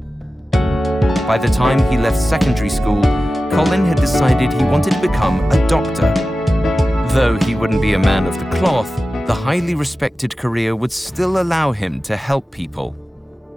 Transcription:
0.53 0.77 F#1 loud
0.53 1.47 A3 medium
0.53 0.89 C#4 medium
0.53 0.89 F#4 medium
0.53 0.89 A4 medium
0.53 0.90 F#5 medium
0.53 kick loud
0.53 closed hi-hat medium
0.85 2.09 C#4 medium
0.85 closed hi-hat medium
1.02 1.12 F#2 loud
1.02 1.47 C#4 medium
1.02 1.48 F#4 medium
1.02 1.48 A4 medium
1.02 1.08 G#5 medium
1.02 kick loud
1.09 1.51 A5 medium
1.16 1.78 F#4 medium
1.16 snare loud
1.16 closed hi-hat medium
1.47 1.71 F#1 medium
1.47 2.41 A3 medium
1.47 kick medium
1.47 closed hi-hat medium
1.64 2.58 C#4 medium
1.64 2.59 F#4 medium
1.64 2.59 A4 medium
1.64 2.59 E5 medium
1.78 2.02 F#1 loud
1.78 2.72 F#4 medium
1.78 kick medium
1.78 closed hi-hat medium
2.10 2.33 A1 loud
2.10 3.10 C#4 medium
2.10 closed hi-hat medium
2.41 2.64 A1 medium
2.41 3.03 A3 medium
2.41 snare loud
2.41 closed hi-hat medium
2.72 2.96 E1 medium
2.72 3.66 F#4 medium
2.72 open hi-hat medium
3.03 3.27 F#1 loud
3.03 3.97 A3 medium
3.03 3.39 D4 medium
3.03 3.39 F#4 medium
3.03 3.39 A4 medium
3.03 5.51 D5 medium
3.03 3.40 F#5 medium
3.03 kick loud
3.03 closed hi-hat medium
3.35 4.59 D4 medium
3.35 closed hi-hat medium
3.51 3.62 F#2 loud
3.51 3.97 D4 medium
3.51 3.98 F#4 medium
3.51 3.98 A4 medium
3.51 3.98 B4 medium
3.66 4.28 F#4 medium
3.66 snare loud
3.66 closed hi-hat medium
3.97 4.21 F#1 medium
3.97 4.91 A3 medium
3.97 4.26 D5 medium
3.97 kick medium
3.97 closed hi-hat medium
4.14 5.08 D4 medium
4.14 5.09 F#4 medium
4.14 5.09 A4 medium
4.14 4.44 F#5 medium
4.28 4.52 A1 loud
4.28 5.21 F#4 medium
4.28 4.44 E5 medium
4.28 kick medium
4.28 closed hi-hat medium
4.46 4.59 F#5 medium
4.60 4.83 F#1 loud
4.60 5.60 D4 medium
4.60 4.89 G#5 medium
4.60 closed hi-hat medium
4.91 6.47 A3 medium
4.91 5.07 A5 medium
4.91 snare loud
4.91 closed hi-hat medium
5.08 5.19 F#1 medium
5.08 5.21 B5 medium
5.22 5.35 F#1 medium
5.22 5.60 F#4 medium
5.22 5.51 A5 medium
5.22 open hi-hat medium
5.40 5.50 G#1 loud
5.53 5.77 A1 loud
5.53 8.03 E3 medium
5.53 5.89 C#4 medium
5.53 5.89 E4 medium
5.53 5.89 A4 medium
5.53 8.01 E5 medium
5.53 5.90 E5 medium
5.53 8.01 C#6 medium
5.53 8.01 E6 loud
5.53 kick loud
5.53 closed hi-hat medium
5.85 7.08 C#4 medium
5.85 closed hi-hat medium
6.02 6.12 A2 loud
6.02 6.47 C#4 medium
6.02 6.48 E4 medium
6.02 6.48 A4 medium
6.02 6.48 E5 medium
6.02 kick loud
6.16 6.77 A4 medium
6.16 snare loud
6.16 closed hi-hat medium
6.47 6.71 A1 medium
6.47 7.40 A3 medium
6.47 kick medium
6.47 closed hi-hat medium
6.64 7.58 C#4 medium
6.64 7.59 E4 medium
6.64 7.59 A4 medium
6.64 7.59 E5 medium
6.78 7.02 A1 loud
6.78 7.71 A4 medium
6.78 kick medium
6.78 closed hi-hat medium
7.09 7.33 B1 medium
7.09 8.10 C#4 medium
7.09 closed hi-hat medium
7.41 7.64 B1 medium
7.41 8.10 A3 medium
7.41 snare loud
7.41 closed hi-hat medium
7.72 7.96 F#1 medium
7.72 8.10 A4 medium
7.72 open hi-hat medium
8.03 8.27 E1 loud
8.03 9.35 F#3 medium
8.03 8.39 B3 medium
8.03 8.39 F#4 medium
8.03 9.27 G#4 medium
8.03 8.39 G#4 medium
8.03 8.40 E5 medium
8.03 9.27 F#5 medium
8.03 9.27 B5 medium
8.03 10.51 E6 medium
8.03 kick loud
8.03 closed hi-hat medium
8.35 9.60 E4 medium
8.35 closed hi-hat medium
8.51 8.63 E2 loud
8.51 8.97 B3 medium
8.51 8.97 F#4 medium
8.51 8.98 G#4 medium
8.51 8.98 E5 medium
8.66 9.35 G#4 medium
8.66 snare loud
8.66 closed hi-hat medium
8.97 9.21 B1 medium
8.97 9.29 B3 medium
8.97 kick medium
8.97 closed hi-hat medium
9.13 9.26 B3 medium
9.13 9.28 F#4 medium
9.13 9.28 G#4 medium
9.13 9.28 E5 medium
9.28 9.52 A2 loud
9.28 9.35 B3 medium
9.28 9.91 C#4 medium
9.28 10.29 E4 medium
9.28 10.29 A4 medium
9.28 10.52 A4 medium
9.28 10.52 E5 medium
9.28 10.29 E5 medium
9.28 10.52 C#6 medium
9.28 kick medium
9.28 closed hi-hat medium
9.34 10.32 C#4 medium
9.60 9.83 E2 medium
9.60 11.11 E4 medium
9.60 closed hi-hat medium
9.91 11.10 C#4 medium
9.91 snare medium
9.91 closed hi-hat medium
10.08 10.19 E2 medium
10.22 10.35 F#1 medium
10.22 11.10 A4 medium
10.22 mid tom medium
10.22 open hi-hat medium
10.39 10.50 G#1 medium
10.39 floor tom medium

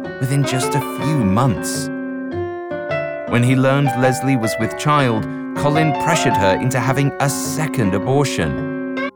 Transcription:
0.00 0.57 D2 medium
0.00 0.98 F#3 medium
0.04 2.30 F#4 medium
0.42 1.55 C4 medium
0.42 0.62 F4 medium
0.61 1.14 D3 medium
0.61 0.80 A4 medium
0.81 0.99 D5 medium
0.99 2.32 F#3 medium
0.99 1.56 D5 medium
1.18 1.71 A2 medium
1.57 2.30 C4 medium
1.75 2.28 D3 medium
2.31 2.85 G2 medium
2.31 4.57 F4 medium
2.71 3.84 D4 medium
2.89 3.42 D3 medium
2.89 3.82 E5 medium
3.27 4.58 B3 medium
3.46 3.99 D3 medium
3.85 4.98 D4 medium
3.85 4.03 G5 medium
4.03 4.56 D3 medium
4.03 4.40 G5 medium
4.43 4.97 E5 medium
4.60 5.13 D2 medium
4.60 6.88 F#4 medium
4.99 6.12 C4 medium
4.99 5.17 D5 medium
5.17 5.70 D3 medium
5.56 7.83 F#3 medium
5.74 6.27 A2 medium
5.74 5.93 F5 medium
5.94 6.12 A5 medium
6.13 6.90 C4 medium
6.13 6.30 F5 medium
6.30 6.83 D3 medium
6.30 6.49 A5 medium
6.50 8.17 F#5 medium
6.87 7.40 D2 medium
6.87 9.10 F#4 medium
7.27 8.39 C4 medium
7.45 7.98 D3 medium
7.84 9.10 F#3 medium
8.02 8.55 A2 medium
8.40 9.10 C4 medium
8.58 9.10 D3 medium
8.97 9.10 D5 loud

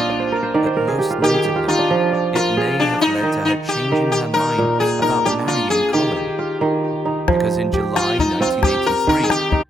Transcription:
0.00 0.60 A#2 medium
0.00 0.60 D4 medium
0.00 0.35 F4 medium
0.00 0.60 D#5 medium
0.00 0.87 F5 medium
0.00 0.24 G5 medium
0.10 0.54 D5 medium
0.20 0.42 C5 medium
0.32 0.76 A#4 medium
0.43 0.66 C5 medium
0.54 1.21 D#3 medium
0.54 1.28 D5 medium
0.66 1.85 C5 medium
0.77 2.04 A#4 medium
0.88 1.28 G#4 medium
0.99 1.22 G4 medium
1.10 1.55 F4 medium
1.22 1.94 D#3 medium
1.22 1.45 G4 medium
1.22 1.65 G4 medium
1.33 2.57 G#4 medium
1.45 2.63 G4 medium
1.56 3.07 F4 medium
1.68 2.18 D#4 medium
1.68 2.09 F4 medium
1.79 3.29 D4 medium
1.91 3.29 F3 medium
2.12 3.23 D5 medium
2.35 2.81 F4 medium
2.35 3.62 A#4 medium
2.57 2.79 G#4 medium
2.79 3.00 D4 medium
2.79 4.16 G#4 medium
3.01 3.44 D#4 medium
3.23 3.91 D#3 medium
3.45 3.51 D#4 medium
3.69 4.10 G4 medium
3.92 4.64 D#3 medium
4.12 4.18 G4 medium
4.34 5.03 D#4 medium
4.34 4.80 A#4 medium
4.58 5.98 A#2 medium
4.80 5.01 G#4 medium
4.80 5.74 G5 medium
5.02 6.65 D#4 medium
5.02 5.26 A#4 medium
5.25 6.00 D4 medium
5.25 5.32 G4 medium
5.48 5.69 F4 medium
5.48 6.59 D5 medium
5.70 5.92 G#4 medium
5.93 6.60 D#3 medium
5.93 7.01 G4 medium
6.39 7.90 F4 medium
6.61 7.33 D#3 medium
7.05 8.68 D#4 medium
7.28 8.68 F3 medium
7.28 calabash thump medium
7.28 calabash click medium
7.73 8.62 G4 medium
7.73 calabash thump medium
7.84 calabash click soft
7.95 9.47 F4 medium
7.95 8.17 F4 medium
7.95 calabash click medium
8.19 8.41 D#4 medium
8.19 calabash thump medium
8.40 9.64 C4 medium
8.40 8.47 F4 medium
8.62 9.64 G4 medium
8.62 8.84 G4 medium
8.62 calabash thump medium
8.62 calabash click medium
8.75 calabash click soft
8.86 9.07 A#4 medium
9.07 9.64 D#3 medium
9.07 9.24 A#4 medium
9.07 calabash thump medium
9.23 9.30 G#4 medium
9.29 9.52 D#4 medium
9.29 9.64 G4 medium
9.29 calabash click medium
9.52 9.64 D#4 medium
9.52 calabash thump medium
9.52 calabash click soft

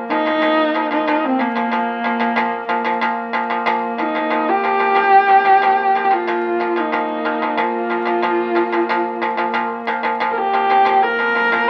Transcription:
0.00 0.40 A#3 medium
0.10 0.23 A#2 medium
0.10 0.23 F3 medium
0.10 0.87 D#4 loud
0.26 0.39 A#2 medium
0.26 0.39 F3 medium
0.41 0.68 A#2 medium
0.41 0.68 F3 medium
0.41 5.63 A#3 medium
0.74 0.87 A#2 medium
0.74 0.88 F3 medium
0.91 1.04 A#2 medium
0.91 1.04 F3 medium
0.91 1.27 D#4 medium
1.07 1.33 A#2 medium
1.07 1.33 F3 medium
1.25 1.43 C4 medium
1.39 1.52 A#2 medium
1.39 1.53 F3 medium
1.39 3.15 A#3 medium
1.55 1.68 A#2 medium
1.55 1.69 F3 medium
1.71 1.97 A#2 medium
1.71 1.98 F3 medium
2.04 2.17 A#2 medium
2.04 2.18 F3 medium
2.20 2.33 A#2 medium
2.20 2.33 F3 medium
2.36 2.62 A#2 loud
2.36 2.63 F3 loud
2.69 2.82 A#2 medium
2.69 2.82 F3 medium
2.84 2.98 A#2 medium
2.84 2.98 F3 medium
3.01 3.27 A#2 medium
3.01 3.28 F3 loud
3.33 3.47 A#2 medium
3.33 3.47 F3 medium
3.50 3.63 A#2 medium
3.50 3.63 F3 medium
3.66 3.92 A#2 loud
3.66 3.93 F3 loud
3.98 4.12 A#2 medium
3.98 4.12 F3 medium
3.98 4.51 D#4 medium
4.15 4.28 A#2 medium
4.15 4.29 F3 medium
4.30 4.57 A#2 medium
4.30 4.58 F3 medium
4.49 6.05 G4 loud
4.64 4.77 A#2 medium
4.64 4.77 F3 medium
4.79 4.93 A#2 medium
4.79 4.93 F3 medium
4.95 5.22 A#2 medium
4.95 5.23 F3 loud
5.28 5.42 A#2 medium
5.28 5.42 F3 medium
5.45 5.58 A#2 medium
5.45 5.59 F3 medium
5.62 5.88 A#2 medium
5.62 5.89 F3 loud
5.62 10.85 A#3 medium
5.95 6.08 A#2 medium
5.95 6.09 F3 medium
6.05 6.14 G4 medium
6.11 6.24 A#2 medium
6.11 6.24 F3 medium
6.11 6.81 F4 medium
6.27 6.53 A#2 medium
6.27 6.54 F3 medium
6.60 6.73 A#2 medium
6.60 6.73 F3 medium
6.76 6.89 A#2 medium
6.76 6.90 F3 medium
6.76 7.63 D#4 medium
6.92 7.19 A#2 medium
6.92 7.19 F3 medium
7.25 7.38 A#2 medium
7.25 7.39 F3 medium
7.42 7.55 A#2 medium
7.42 7.55 F3 medium
7.57 7.84 A#2 medium
7.57 7.84 F3 medium
7.62 9.51 F4 medium
7.90 8.03 A#2 medium
7.90 8.04 F3 medium
8.05 8.19 A#2 medium
8.05 8.20 F3 medium
8.22 8.49 A#2 medium
8.22 8.50 F3 medium
8.55 8.69 A#2 medium
8.55 8.69 F3 medium
8.72 8.86 A#2 medium
8.72 8.86 F3 medium
8.89 9.15 A#2 loud
8.89 9.16 F3 loud
9.22 9.35 A#2 medium
9.22 9.35 F3 medium
9.37 9.51 A#2 medium
9.37 9.51 F3 medium
9.54 9.80 A#2 medium
9.54 9.81 F3 loud
9.87 10.00 A#2 medium
9.87 10.01 F3 medium
10.03 10.17 A#2 medium
10.03 10.17 F3 medium
10.20 10.47 A#2 medium
10.20 10.47 F3 loud
10.32 10.39 A#4 medium
10.38 11.04 G4 loud
10.53 10.66 A#2 medium
10.53 10.67 F3 medium
10.70 10.83 A#2 medium
10.70 10.83 F3 medium
10.85 11.12 A#2 medium
10.85 11.12 F3 loud
10.85 11.70 A#3 medium
11.02 11.70 A#4 loud
11.19 11.32 A#2 medium
11.19 11.32 F3 medium
11.35 11.48 A#2 medium
11.35 11.49 F3 medium
11.52 11.70 A#2 medium
11.52 11.70 F3 loud

